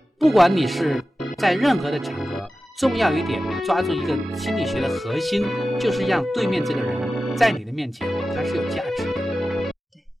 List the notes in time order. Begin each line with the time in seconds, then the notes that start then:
0.23 C#3 B3 E4 F4 G#4
1.19 C#3 B3 E4 F4 G#4
1.38 C#3 B3 E4 F4 G#4
1.86 C#5
2.03 E5
2.18 G#5
2.50 B5
2.82 F#2 A3 C#4 E4 G#4
3.03 F#4
3.17 E4
3.51 F#4
3.80 F#2 A3 C#4 E4 G#4
3.97 F#2 A3 C#4 E4 G#4
4.47 E5
4.65 C#5
4.78 B4
4.96 A4
5.11 B4
5.40 B2 A3 C#4 D4 F#4
5.45 B4
6.37 B2 A3 C#4 D4 F#4
6.55 B2 A3 C#4 D4 F#4
8.01 F#2 A3 C#4 E4 G#4 B4
8.21 C#5
8.36 B4
8.53 B4
8.67 C#5
8.84 B4
8.98 F#2 A3 C#4 E4 A4 B4
9.15 F#2 A3 C#4 E4 G#4 C#5
9.32 B4
9.51 B4
9.64 C#5